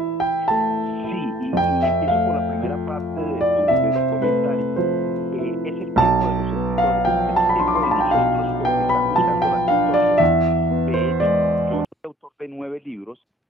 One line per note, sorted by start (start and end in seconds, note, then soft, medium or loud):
0.00 0.27 E3 soft
0.00 1.04 E4 soft
0.00 0.21 E5 medium
0.20 0.48 G5 medium
0.48 1.37 A3 soft
0.48 1.58 A5 medium
1.04 1.58 E4 soft
1.53 3.64 F2 medium
1.53 1.84 G5 medium
1.82 2.10 E5 medium
2.08 2.95 A3 soft
2.08 3.42 F5 medium
2.63 3.49 F3 soft
3.17 4.02 E4 soft
3.41 3.69 D5 medium
3.68 4.55 C3 soft
3.68 3.96 E5 medium
3.95 4.23 C5 medium
4.22 5.13 A3 soft
4.22 4.77 B4 medium
4.76 5.76 F3 soft
4.76 5.99 C5 medium
5.39 6.00 E4 soft
5.96 8.08 B1 medium
5.96 6.80 A5 medium
6.55 7.39 B3 soft
6.78 7.06 F5 medium
7.05 7.92 F3 soft
7.05 7.38 G5 medium
7.36 7.51 A5 medium
7.49 7.61 B5 medium
7.59 8.45 D4 soft
7.59 7.69 C6 medium
7.68 7.77 D6 medium
7.75 7.84 C6 medium
7.83 7.92 B5 medium
7.91 8.02 A5 medium
8.00 8.12 G5 medium
8.11 8.98 B2 soft
8.11 8.65 F5 medium
8.65 9.49 B3 soft
8.65 8.92 G5 medium
8.89 9.16 B5 medium
9.16 10.00 F3 soft
9.16 9.42 A5 medium
9.42 9.68 G5 medium
9.68 10.21 D4 soft
9.68 9.94 F5 medium
9.94 10.20 D5 medium
10.18 11.85 E2 medium
10.18 10.95 E5 medium
10.71 11.52 B3 soft
10.94 11.20 C5 medium
11.20 11.85 G#3 soft
11.20 11.85 D5 medium
11.72 11.85 D4 soft